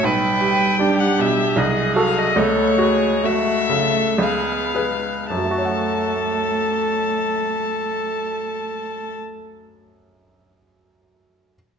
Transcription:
0.03 1.53 B1 medium
0.03 1.58 G3 medium
0.03 0.81 B4 medium
0.03 1.02 G5 medium
0.41 1.03 G4 soft
0.79 1.42 D4 medium
0.79 1.60 G4 medium
1.00 1.22 F#5 medium
1.19 1.58 B2 medium
1.19 1.59 E5 medium
1.56 2.34 C2 medium
1.56 2.39 F#3 medium
1.56 2.38 G#4 medium
1.56 1.96 D#5 medium
1.96 2.32 F#4 soft
1.96 2.33 A4 medium
1.96 2.20 F5 medium
2.18 2.40 D#5 medium
2.36 4.16 C#2 medium
2.36 3.23 A3 medium
2.36 2.81 A4 medium
2.36 3.27 C#5 medium
2.78 3.51 F#4 medium
2.78 3.26 G#4 medium
3.23 4.22 A3 medium
3.23 3.99 A3 medium
3.23 3.72 F#4 medium
3.23 4.24 E5 loud
3.69 4.20 C#3 soft
3.69 4.20 A4 medium
4.18 5.27 C#2 medium
4.18 5.03 B3 medium
4.18 4.75 G#4 medium
4.22 5.31 F5 medium
4.75 5.26 G#4 soft
4.75 5.27 B4 soft
5.30 9.14 F#2 soft
5.30 9.14 A3 medium
5.30 9.15 A4 soft
5.30 9.15 A5 medium
5.37 9.21 F#3 soft
5.44 9.28 A3 soft
5.51 9.34 F#4 soft
5.58 9.42 C#5 soft
5.65 9.49 F#5 soft

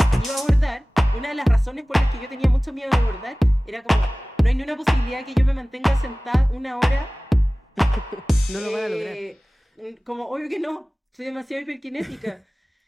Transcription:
0.00 kick loud
0.00 closed hi-hat medium
0.00 shaker medium
0.12 0.20 B1 medium
0.12 clap soft
0.12 closed hi-hat soft
0.12 shaker soft
0.25 open hi-hat loud
0.37 open hi-hat medium
0.37 shaker medium
0.49 kick loud
0.97 kick loud
0.97 clap loud
1.47 kick loud
1.95 kick loud
1.95 clap loud
2.44 kick loud
2.93 kick loud
2.93 clap loud
3.42 kick loud
3.90 kick loud
3.90 clap loud
4.02 clap soft
4.39 kick loud
4.88 kick loud
4.88 clap loud
5.37 kick loud
5.85 kick loud
5.85 clap loud
6.34 kick loud
6.83 kick loud
6.83 clap loud
7.32 kick loud
7.80 kick loud
7.80 clap loud
7.93 clap soft
8.29 kick loud
8.29 crash medium

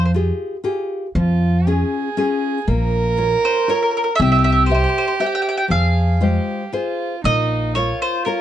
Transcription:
0.00 0.30 F2 medium
0.00 0.12 F3 medium
0.05 0.10 C5 soft
0.14 0.55 F4 soft
0.14 0.56 G4 soft
0.14 0.56 G#4 soft
0.64 1.06 F4 soft
0.64 1.06 G4 soft
0.64 1.06 G#4 medium
1.15 1.82 F2 medium
1.15 1.66 F3 soft
1.15 1.69 F4 medium
1.67 2.08 C#4 soft
1.67 2.08 F4 soft
1.67 2.08 G#4 medium
1.67 2.70 G#4 medium
2.17 2.58 C#4 medium
2.17 2.58 F4 soft
2.17 2.59 G#4 medium
2.68 3.34 A#1 medium
2.68 3.17 A#3 soft
2.68 4.23 A#4 loud
3.17 3.59 F4 soft
3.17 3.59 A#4 soft
3.17 3.59 C#5 soft
3.45 3.68 C5 medium
3.68 4.09 F4 soft
3.68 4.10 A#4 soft
3.68 3.74 A#4 medium
3.68 4.09 C#5 medium
3.75 3.81 A#4 soft
3.82 3.90 A#4 soft
3.91 3.96 A#4 soft
3.97 4.03 A#4 medium
4.04 4.12 A#4 medium
4.15 4.21 E5 medium
4.20 4.85 C2 loud
4.20 4.68 C4 medium
4.20 5.74 G4 medium
4.20 4.31 E5 medium
4.32 4.38 E5 medium
4.39 4.43 E5 soft
4.44 4.51 E5 medium
4.52 4.62 E5 medium
4.66 5.10 G4 soft
4.66 4.73 C5 medium
4.70 5.10 C5 soft
4.70 5.11 E5 soft
4.74 4.83 C5 medium
4.84 4.88 C5 medium
4.89 4.97 C5 soft
4.98 5.06 C5 medium
5.08 5.14 C5 medium
5.20 5.60 G4 medium
5.20 5.61 C5 soft
5.20 5.60 E5 medium
5.20 5.25 G5 medium
5.26 5.34 G5 medium
5.35 5.41 G5 medium
5.42 5.47 G5 medium
5.49 5.56 G5 medium
5.57 5.65 G5 medium
5.68 6.37 F2 medium
5.68 6.19 F3 soft
5.68 6.25 G#4 medium
5.68 6.70 F5 medium
6.21 6.63 G#3 soft
6.21 6.62 F4 soft
6.21 6.74 G4 medium
6.21 6.63 C5 soft
6.72 7.24 F4 medium
6.72 7.14 F4 soft
6.72 7.15 G#4 soft
6.72 7.14 C5 medium
7.24 7.91 A#1 medium
7.24 7.75 A#3 medium
7.24 7.79 D#4 medium
7.24 7.73 D#5 loud
7.75 8.16 F4 medium
7.75 8.40 F4 medium
7.75 8.17 A#4 soft
7.75 8.00 C#5 medium
7.75 8.17 C#5 soft
8.02 8.24 C5 medium
8.25 8.40 F4 medium
8.25 8.40 A#4 medium
8.25 8.40 A#4 soft
8.25 8.40 C#5 medium

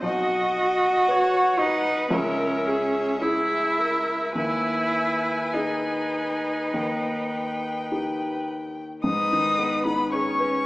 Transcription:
0.02 1.04 B1 medium
0.02 1.60 F#4 medium
0.02 1.12 D#5 medium
0.02 1.06 D#5 medium
1.07 2.08 F#4 soft
1.07 2.08 B4 soft
1.07 1.63 C#5 medium
1.07 1.58 F#5 soft
1.59 2.12 D#4 medium
1.59 2.15 B4 medium
1.59 2.11 F#5 medium
2.10 3.17 C#2 medium
2.10 3.23 C#4 medium
2.10 2.68 A#4 medium
2.10 3.19 E5 medium
2.67 3.21 G#4 medium
3.21 4.31 E4 soft
3.21 4.35 E4 medium
3.21 4.31 G#4 soft
3.21 3.79 G#4 medium
3.21 4.33 E5 soft
3.78 4.33 A#4 medium
4.34 5.50 D#2 soft
4.34 5.55 E4 medium
4.34 8.45 B4 soft
4.34 6.75 G#5 medium
5.53 7.91 D#4 medium
5.53 6.70 D#4 soft
5.53 6.70 G#4 soft
6.74 7.88 D#2 soft
6.74 8.84 G5 soft
7.92 9.01 D#4 soft
7.92 9.01 G4 soft
9.04 10.66 G#2 soft
9.04 9.87 D#4 medium
9.04 10.14 B4 soft
9.04 9.81 D#6 medium
9.32 9.75 D#3 soft
9.59 10.01 B3 soft
9.85 10.11 B3 soft
9.85 10.28 D#4 soft
9.85 10.12 B5 medium
10.11 10.66 C#4 medium
10.11 10.55 G#4 soft
10.11 10.66 C#5 soft
10.11 10.66 C#6 medium
10.40 10.66 B4 soft

